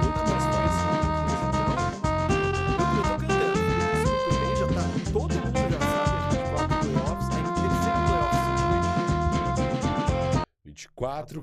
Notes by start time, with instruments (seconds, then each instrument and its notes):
0.00 tenor saxophone D#4, trombone D#4, kick, closed hi-hat, high conga, low conga, shekere
0.15 kick, shekere
0.26 fingered electric bass C2, clean electric guitar D#3 A3 C4 F4, snare, closed hi-hat, high conga, shekere
0.40 clean electric guitar A3 F4, snare, shekere
0.52 closed hi-hat, high conga, shekere
0.66 fingered electric bass F2, clean electric guitar G3, kick, shekere
0.76 clean electric guitar D#3 A3 C4 F4, open hi-hat, low conga, shekere
0.90 clean electric guitar F3, snare, high conga, shekere
1.02 fingered electric bass D#2, clean electric guitar G3, kick, snare, closed hi-hat, high conga, shekere
1.16 closed hi-hat, shekere
1.27 clean electric guitar D#3 F3 A3 C4 F4, snare, closed hi-hat, high conga, shekere
1.42 fingered electric bass C2, clean electric guitar F3, shekere
1.52 clean electric guitar D#3, trombone D#4, tenor saxophone D#4, closed hi-hat, high conga, shekere
1.66 clean electric guitar C3, kick, snare, high conga, shekere
1.77 fingered electric bass F1, clean electric guitar D#3 A3 C4 F4, tenor saxophone F4, trombone F4, open hi-hat, high conga, shekere
1.81 snare
1.93 clean electric guitar G3, closed hi-hat, shekere
2.02 fingered electric bass F1, trombone D#4, tenor saxophone D#4, kick, closed hi-hat, high conga, low conga, shekere
2.18 snare, shekere
2.28 clean electric guitar D#3 A3 C4 F4, trombone G4, tenor saxophone G4, kick, snare, closed hi-hat, high conga, shekere
2.42 fingered electric bass F1, closed hi-hat, shekere
2.52 tenor saxophone G4, trombone G4, closed hi-hat, high conga, shekere
2.66 clean electric guitar G3, kick, snare, shekere
2.78 fingered electric bass D2, clean electric guitar D#3 A3 C4 F4, tenor saxophone F4, trombone F4, open hi-hat, low conga, shekere
2.92 clean electric guitar F3, snare, high conga, shekere
3.03 clean electric guitar G3, tenor saxophone D#4, trombone D#4, kick, snare, closed hi-hat, high conga, shekere
3.18 fingered electric bass C2, shekere
3.28 clean electric guitar D#3 F3 C4 F4, trombone G4, tenor saxophone G4, snare, closed hi-hat, high conga, shekere
3.42 clean electric guitar F3, shekere
3.53 fingered electric bass F2, clean electric guitar D#3, trombone A4, tenor saxophone A4, closed hi-hat, high conga, shekere
3.68 clean electric guitar C3, kick, snare, closed hi-hat, shekere
3.79 clean electric guitar D#3 A3 C4 F4, closed hi-hat, high conga, shekere
3.92 fingered electric bass D#2, clean electric guitar G3, closed hi-hat, shekere
4.04 tenor saxophone C5, trombone C5, kick, closed hi-hat, high conga, low conga, shekere
4.19 shekere
4.28 fingered electric bass C2, clean electric guitar D#3 A3 C4 F4, kick, snare, closed hi-hat, high conga, shekere
4.44 snare, shekere
4.55 closed hi-hat, high conga, shekere
4.68 fingered electric bass F2, clean electric guitar G3, kick, snare, shekere
4.79 clean electric guitar D#3 A3 C4 F4, open hi-hat, low conga, shekere
4.93 clean electric guitar F3, snare, high conga, shekere
5.05 fingered electric bass D#2, clean electric guitar G3, kick, closed hi-hat, shekere
5.19 closed hi-hat, shekere
5.29 clean electric guitar F3 A3 C4 F4, snare, closed hi-hat, high conga, shekere
5.43 fingered electric bass C2, clean electric guitar F3, shekere
5.55 clean electric guitar D#3, tenor saxophone C4, trombone C4, closed hi-hat, high conga, shekere
5.69 clean electric guitar C3, kick, snare, shekere
5.80 fingered electric bass F1, clean electric guitar D#3 A3 C4 F4, trombone D4, tenor saxophone D4, snare, closed hi-hat, high conga, shekere
5.94 clean electric guitar G3, muted fingered electric bass stroke, closed hi-hat, shekere
6.06 fingered electric bass F1, kick, closed hi-hat, high conga, low conga, shekere
6.19 snare, shekere
6.29 clean electric guitar D#3 A3 C4 F4, trombone C4, kick, snare, closed hi-hat, high conga, shekere
6.33 tenor saxophone C4
6.42 fingered electric bass F1, clean electric guitar A3 C4 F4, closed hi-hat, shekere
6.57 trombone D#4, tenor saxophone D#4, closed hi-hat, high conga, shekere
6.69 clean electric guitar G3, tenor saxophone D#4, kick, snare, shekere
6.73 trombone D#4
6.80 fingered electric bass D2, clean electric guitar D#3 A3 C4 F4, open hi-hat, low conga, shekere
6.94 clean electric guitar F3, tenor saxophone F4, trombone F4, snare, high conga, shekere
7.06 clean electric guitar G3, kick, closed hi-hat, high conga, shekere
7.21 fingered electric bass C2, shekere
7.30 clean electric guitar D#3 F3 A3 C4 F4, snare, closed hi-hat, high conga, shekere
7.45 clean electric guitar F3, shekere
7.56 fingered electric bass F2, clean electric guitar D#3, closed hi-hat, high conga, shekere
7.69 clean electric guitar C3, kick, snare, closed hi-hat, high conga, shekere
7.81 clean electric guitar D#3 A3 C4 F4, closed hi-hat, high conga, shekere
7.95 fingered electric bass D#2, clean electric guitar G3, snare, closed hi-hat, shekere
8.06 kick, closed hi-hat, high conga, low conga, shekere
8.21 kick, shekere
8.31 fingered electric bass C2, clean electric guitar D#3 A3 C4 F4, snare, closed hi-hat, high conga, shekere
8.46 clean electric guitar A3 C4 F4, shekere
8.57 closed hi-hat, high conga, shekere
8.71 fingered electric bass F2, clean electric guitar G3, kick, shekere
8.82 clean electric guitar D#3 A3 C4 F4, open hi-hat, low conga, shekere
8.95 clean electric guitar F3, snare, high conga, shekere
9.07 fingered electric bass D#2, clean electric guitar G3, kick, snare, high conga, shekere
9.21 shekere
9.32 clean electric guitar D#3 F3 A3 C4 F4, snare, high conga, shekere
9.45 fingered electric bass C2, clean electric guitar F3, shekere
9.56 clean electric guitar D#3 A3 C4 F4, tenor saxophone C4, trombone C4, snare, high conga, shekere
9.70 clean electric guitar C3, snare, high conga, shekere
9.81 fingered electric bass F1, clean electric guitar D#3 A3 C4 F4, tenor saxophone D4, trombone D4, snare, high conga, shekere
9.95 clean electric guitar G3, snare, shekere
10.07 fingered electric bass F1, clean electric guitar D#3 A3 C4 F4, tenor saxophone C4, trombone C4, kick, crash, high conga, low conga, shekere
10.21 snare, shekere
10.32 clean electric guitar D#3 A3 C4 F4, trombone D#4, tenor saxophone D#4, kick, snare, ride bell, high conga, shekere